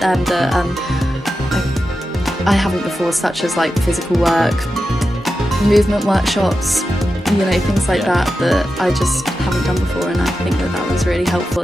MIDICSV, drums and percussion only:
0, 0, Header, 1, 2, 480
1, 0, Start_track
1, 0, Tempo, 500000
1, 1694, Time_signature, 4, 2, 24, 8
1, 11100, End_track
2, 0, Start_track
2, 0, Title_t, "Drums"
2, 15, Note_on_c, 9, 42, 82
2, 111, Note_off_c, 9, 42, 0
2, 140, Note_on_c, 9, 36, 91
2, 236, Note_off_c, 9, 36, 0
2, 255, Note_on_c, 9, 42, 97
2, 258, Note_on_c, 9, 39, 112
2, 266, Note_on_c, 9, 38, 92
2, 351, Note_off_c, 9, 42, 0
2, 354, Note_off_c, 9, 39, 0
2, 362, Note_off_c, 9, 38, 0
2, 493, Note_on_c, 9, 36, 102
2, 499, Note_on_c, 9, 42, 66
2, 589, Note_off_c, 9, 36, 0
2, 595, Note_off_c, 9, 42, 0
2, 736, Note_on_c, 9, 42, 88
2, 832, Note_off_c, 9, 42, 0
2, 973, Note_on_c, 9, 36, 96
2, 973, Note_on_c, 9, 42, 68
2, 1069, Note_off_c, 9, 36, 0
2, 1069, Note_off_c, 9, 42, 0
2, 1214, Note_on_c, 9, 39, 113
2, 1215, Note_on_c, 9, 42, 87
2, 1222, Note_on_c, 9, 38, 86
2, 1310, Note_off_c, 9, 39, 0
2, 1311, Note_off_c, 9, 42, 0
2, 1318, Note_off_c, 9, 38, 0
2, 1458, Note_on_c, 9, 46, 72
2, 1554, Note_off_c, 9, 46, 0
2, 1693, Note_on_c, 9, 36, 106
2, 1694, Note_on_c, 9, 42, 82
2, 1789, Note_off_c, 9, 36, 0
2, 1790, Note_off_c, 9, 42, 0
2, 1934, Note_on_c, 9, 42, 84
2, 2030, Note_off_c, 9, 42, 0
2, 2060, Note_on_c, 9, 36, 95
2, 2156, Note_off_c, 9, 36, 0
2, 2172, Note_on_c, 9, 42, 90
2, 2175, Note_on_c, 9, 39, 112
2, 2183, Note_on_c, 9, 38, 84
2, 2268, Note_off_c, 9, 42, 0
2, 2271, Note_off_c, 9, 39, 0
2, 2279, Note_off_c, 9, 38, 0
2, 2412, Note_on_c, 9, 36, 104
2, 2416, Note_on_c, 9, 42, 68
2, 2508, Note_off_c, 9, 36, 0
2, 2512, Note_off_c, 9, 42, 0
2, 3614, Note_on_c, 9, 36, 108
2, 3614, Note_on_c, 9, 42, 82
2, 3710, Note_off_c, 9, 36, 0
2, 3710, Note_off_c, 9, 42, 0
2, 3854, Note_on_c, 9, 42, 88
2, 3950, Note_off_c, 9, 42, 0
2, 3980, Note_on_c, 9, 36, 94
2, 4076, Note_off_c, 9, 36, 0
2, 4092, Note_on_c, 9, 42, 95
2, 4095, Note_on_c, 9, 39, 111
2, 4103, Note_on_c, 9, 38, 89
2, 4188, Note_off_c, 9, 42, 0
2, 4191, Note_off_c, 9, 39, 0
2, 4199, Note_off_c, 9, 38, 0
2, 4333, Note_on_c, 9, 36, 103
2, 4336, Note_on_c, 9, 42, 70
2, 4429, Note_off_c, 9, 36, 0
2, 4432, Note_off_c, 9, 42, 0
2, 4573, Note_on_c, 9, 42, 87
2, 4669, Note_off_c, 9, 42, 0
2, 4811, Note_on_c, 9, 42, 65
2, 4813, Note_on_c, 9, 36, 99
2, 4907, Note_off_c, 9, 42, 0
2, 4909, Note_off_c, 9, 36, 0
2, 5052, Note_on_c, 9, 39, 112
2, 5053, Note_on_c, 9, 42, 85
2, 5060, Note_on_c, 9, 38, 93
2, 5148, Note_off_c, 9, 39, 0
2, 5149, Note_off_c, 9, 42, 0
2, 5156, Note_off_c, 9, 38, 0
2, 5296, Note_on_c, 9, 46, 74
2, 5392, Note_off_c, 9, 46, 0
2, 5533, Note_on_c, 9, 36, 107
2, 5533, Note_on_c, 9, 42, 84
2, 5629, Note_off_c, 9, 36, 0
2, 5629, Note_off_c, 9, 42, 0
2, 5774, Note_on_c, 9, 42, 85
2, 5870, Note_off_c, 9, 42, 0
2, 5900, Note_on_c, 9, 36, 94
2, 5996, Note_off_c, 9, 36, 0
2, 6013, Note_on_c, 9, 42, 93
2, 6016, Note_on_c, 9, 39, 106
2, 6024, Note_on_c, 9, 38, 88
2, 6109, Note_off_c, 9, 42, 0
2, 6112, Note_off_c, 9, 39, 0
2, 6120, Note_off_c, 9, 38, 0
2, 6252, Note_on_c, 9, 36, 104
2, 6256, Note_on_c, 9, 42, 70
2, 6348, Note_off_c, 9, 36, 0
2, 6352, Note_off_c, 9, 42, 0
2, 6493, Note_on_c, 9, 42, 90
2, 6589, Note_off_c, 9, 42, 0
2, 6732, Note_on_c, 9, 42, 64
2, 6733, Note_on_c, 9, 36, 98
2, 6828, Note_off_c, 9, 42, 0
2, 6829, Note_off_c, 9, 36, 0
2, 6974, Note_on_c, 9, 39, 112
2, 6975, Note_on_c, 9, 42, 87
2, 6982, Note_on_c, 9, 38, 90
2, 7070, Note_off_c, 9, 39, 0
2, 7071, Note_off_c, 9, 42, 0
2, 7078, Note_off_c, 9, 38, 0
2, 7217, Note_on_c, 9, 46, 73
2, 7313, Note_off_c, 9, 46, 0
2, 7454, Note_on_c, 9, 36, 105
2, 7455, Note_on_c, 9, 42, 84
2, 7550, Note_off_c, 9, 36, 0
2, 7551, Note_off_c, 9, 42, 0
2, 7695, Note_on_c, 9, 42, 84
2, 7791, Note_off_c, 9, 42, 0
2, 7821, Note_on_c, 9, 36, 94
2, 7917, Note_off_c, 9, 36, 0
2, 7933, Note_on_c, 9, 42, 99
2, 7936, Note_on_c, 9, 39, 112
2, 7944, Note_on_c, 9, 38, 90
2, 8029, Note_off_c, 9, 42, 0
2, 8032, Note_off_c, 9, 39, 0
2, 8040, Note_off_c, 9, 38, 0
2, 8173, Note_on_c, 9, 36, 103
2, 8178, Note_on_c, 9, 42, 69
2, 8269, Note_off_c, 9, 36, 0
2, 8274, Note_off_c, 9, 42, 0
2, 8415, Note_on_c, 9, 42, 87
2, 8511, Note_off_c, 9, 42, 0
2, 8654, Note_on_c, 9, 36, 100
2, 8654, Note_on_c, 9, 42, 63
2, 8750, Note_off_c, 9, 36, 0
2, 8750, Note_off_c, 9, 42, 0
2, 8895, Note_on_c, 9, 39, 115
2, 8896, Note_on_c, 9, 42, 89
2, 8903, Note_on_c, 9, 38, 92
2, 8991, Note_off_c, 9, 39, 0
2, 8992, Note_off_c, 9, 42, 0
2, 8999, Note_off_c, 9, 38, 0
2, 9139, Note_on_c, 9, 46, 72
2, 9235, Note_off_c, 9, 46, 0
2, 9376, Note_on_c, 9, 36, 109
2, 9377, Note_on_c, 9, 42, 82
2, 9472, Note_off_c, 9, 36, 0
2, 9473, Note_off_c, 9, 42, 0
2, 9617, Note_on_c, 9, 42, 86
2, 9713, Note_off_c, 9, 42, 0
2, 9742, Note_on_c, 9, 36, 96
2, 9838, Note_off_c, 9, 36, 0
2, 9854, Note_on_c, 9, 42, 95
2, 9858, Note_on_c, 9, 39, 117
2, 9866, Note_on_c, 9, 38, 86
2, 9950, Note_off_c, 9, 42, 0
2, 9954, Note_off_c, 9, 39, 0
2, 9962, Note_off_c, 9, 38, 0
2, 10095, Note_on_c, 9, 36, 105
2, 10098, Note_on_c, 9, 42, 68
2, 10191, Note_off_c, 9, 36, 0
2, 10194, Note_off_c, 9, 42, 0
2, 10337, Note_on_c, 9, 42, 88
2, 10433, Note_off_c, 9, 42, 0
2, 10574, Note_on_c, 9, 42, 66
2, 10575, Note_on_c, 9, 36, 100
2, 10670, Note_off_c, 9, 42, 0
2, 10671, Note_off_c, 9, 36, 0
2, 10815, Note_on_c, 9, 39, 112
2, 10816, Note_on_c, 9, 42, 84
2, 10823, Note_on_c, 9, 38, 90
2, 10911, Note_off_c, 9, 39, 0
2, 10912, Note_off_c, 9, 42, 0
2, 10919, Note_off_c, 9, 38, 0
2, 11056, Note_on_c, 9, 36, 102
2, 11059, Note_on_c, 9, 46, 73
2, 11100, Note_off_c, 9, 36, 0
2, 11100, Note_off_c, 9, 46, 0
2, 11100, End_track
0, 0, End_of_file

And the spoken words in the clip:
them that um, I I haven't before, such as like physical work, movement workshops, you know, things like Yeah. that that I just haven't done before, and I think that that was really helpful